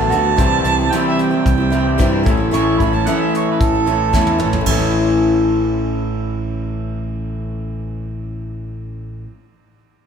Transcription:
0.00 0.35 D3 medium
0.00 0.12 A3 medium
0.00 0.11 B3 medium
0.00 0.12 F#4 medium
0.00 0.93 A5 loud
0.10 0.37 D2 medium
0.10 0.24 D3 soft
0.10 0.24 A3 medium
0.10 0.24 B3 medium
0.10 0.22 F#4 medium
0.10 closed hi-hat medium
0.23 0.38 A3 soft
0.23 0.38 B3 soft
0.23 0.37 F#4 soft
0.37 0.63 C2 medium
0.37 0.64 C3 medium
0.37 0.63 E3 medium
0.37 0.65 G3 medium
0.37 0.64 C4 medium
0.37 0.65 E4 medium
0.37 kick loud
0.37 closed hi-hat medium
0.64 0.90 C2 medium
0.64 0.78 E3 medium
0.64 0.79 G3 medium
0.64 0.79 C4 medium
0.64 0.78 E4 medium
0.64 closed hi-hat medium
0.79 0.92 G3 soft
0.79 0.93 C4 soft
0.79 0.92 E4 medium
0.92 1.32 C3 medium
0.92 1.33 E3 medium
0.92 1.32 G3 medium
0.92 1.31 C4 medium
0.92 1.30 E4 medium
0.92 1.04 G5 medium
0.92 closed hi-hat medium
1.08 1.19 E5 medium
1.19 2.24 G5 medium
1.19 closed hi-hat medium
1.31 1.60 G3 soft
1.31 1.59 C4 soft
1.31 1.56 E4 soft
1.46 1.97 C2 medium
1.46 kick medium
1.46 closed hi-hat medium
1.58 1.70 G3 soft
1.58 1.71 C4 soft
1.58 1.72 E4 soft
1.70 1.98 E3 medium
1.70 1.98 G3 medium
1.70 1.99 C4 medium
1.70 1.99 E4 medium
1.70 closed hi-hat medium
1.98 2.25 G2 medium
1.98 2.25 C3 medium
1.98 2.22 E3 medium
1.98 2.24 G3 medium
1.98 2.26 C4 medium
1.98 2.25 E4 medium
1.98 kick medium
1.98 closed hi-hat medium
2.23 2.52 A1 medium
2.23 2.38 E3 medium
2.23 2.39 A3 medium
2.23 2.37 C#4 medium
2.23 2.36 E4 medium
2.23 kick medium
2.23 closed hi-hat medium
2.28 2.50 A2 medium
2.28 2.51 E3 medium
2.37 2.51 A3 soft
2.37 2.52 C#4 soft
2.37 2.52 E4 soft
2.51 2.78 A1 medium
2.51 2.79 A2 medium
2.51 2.79 E3 medium
2.51 2.80 A3 medium
2.51 2.80 C#4 medium
2.51 2.80 E4 medium
2.51 2.81 C#6 medium
2.51 closed hi-hat medium
2.78 3.05 A1 medium
2.78 2.93 E3 soft
2.78 2.94 A3 medium
2.78 3.07 E4 medium
2.78 2.96 B5 medium
2.78 kick medium
2.78 closed hi-hat medium
2.82 2.93 C#4 medium
2.82 2.92 E4 medium
2.93 3.07 A3 soft
2.93 3.07 C#4 soft
2.93 3.06 E4 soft
2.93 3.09 A5 medium
3.07 3.74 A2 medium
3.07 3.74 E3 medium
3.07 3.75 A3 medium
3.07 3.74 C#4 medium
3.07 3.71 E4 medium
3.07 3.22 F#5 medium
3.07 closed hi-hat medium
3.21 3.33 E5 medium
3.35 3.47 C#5 medium
3.35 closed hi-hat medium
3.51 3.63 B4 medium
3.61 4.11 A1 medium
3.61 4.65 A4 medium
3.61 kick medium
3.61 closed hi-hat medium
3.72 3.85 A3 soft
3.72 3.86 C#4 soft
3.72 3.86 E4 soft
3.86 4.12 E3 medium
3.86 4.12 A3 soft
3.86 4.13 C#4 medium
3.86 4.13 E4 medium
3.86 closed hi-hat medium
4.13 4.39 E2 medium
4.13 4.40 A2 medium
4.13 4.37 E3 medium
4.13 4.38 A3 medium
4.13 4.39 C#4 medium
4.13 4.40 E4 medium
4.13 kick medium
4.13 snare soft
4.27 high tom medium
4.38 4.66 A1 medium
4.38 4.53 E3 medium
4.38 4.53 A3 medium
4.38 4.53 C#4 medium
4.38 4.52 E4 medium
4.38 mid tom medium
4.43 4.66 A3 soft
4.53 4.68 A3 soft
4.53 4.68 C#4 soft
4.53 4.67 E4 soft
4.53 floor tom medium
4.61 9.24 A2 medium
4.66 9.25 A1 medium
4.66 9.29 E3 medium
4.66 9.29 A3 medium
4.66 9.31 C#4 loud
4.66 9.32 E4 medium
4.66 kick medium
4.66 ride medium
4.71 9.34 A3 medium
4.71 9.37 C#4 medium
4.79 9.42 E4 medium

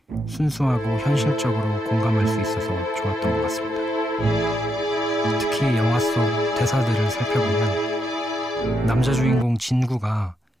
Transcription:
0.11 1.03 A1 soft
0.11 1.03 A2 soft
0.64 1.67 E4 soft
0.64 1.66 A4 soft
0.64 1.66 C5 soft
1.17 2.06 A2 soft
1.68 2.70 E4 soft
1.68 2.69 A4 soft
1.68 2.70 C5 soft
2.21 3.08 A2 soft
2.70 3.71 E4 soft
2.70 3.70 A4 soft
2.70 3.70 C5 soft
3.22 4.08 A2 soft
3.71 4.22 E4 soft
3.71 4.21 A4 soft
3.71 4.22 C5 soft
4.20 5.09 A1 soft
4.20 5.09 A2 soft
4.20 4.72 E4 soft
4.20 4.70 G#4 soft
4.20 4.70 D5 soft
4.71 5.73 E4 soft
4.71 5.73 G#4 soft
4.71 5.72 D5 soft
5.23 6.13 A2 soft
5.75 6.80 E4 soft
5.75 6.80 G#4 soft
5.75 6.80 D5 soft
6.28 7.24 A2 soft
6.81 7.99 E4 soft
6.81 7.98 G#4 soft
6.81 7.98 D5 soft
7.40 8.45 A2 soft
8.01 8.59 E4 soft
8.01 8.59 G#4 soft
8.01 8.59 D5 soft
8.59 9.42 A1 soft
8.59 9.42 A2 soft
8.59 8.86 C3 soft
8.59 9.42 A4 soft
8.87 9.14 E3 soft
9.14 9.41 A3 soft

